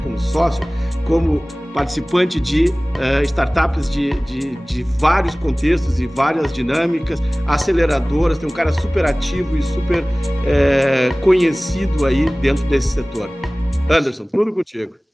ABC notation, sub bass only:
X:1
M:4/4
L:1/16
Q:"Swing 16ths" 1/4=103
K:Bbm
V:1 name="Sub bass" clef=bass
B,,,8 E,, z6 z | B,,,8 D,,2 F,,, z F,,, z3 | B,,,8 E,, z6 z | B,,,8 A,,, z2 E,,3 F,,,2 |
B,,,8 E,, z6 z | B,,,8 F,,, z3 B,,,2 D,,2 |]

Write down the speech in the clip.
como sócio, como participante de uh, startups de, de, de, vários contextos e várias dinâmicas, aceleradoras, tem um cara super ativo e super uh, conhecido aí dentro desse setor. Anderson, tudo contigo.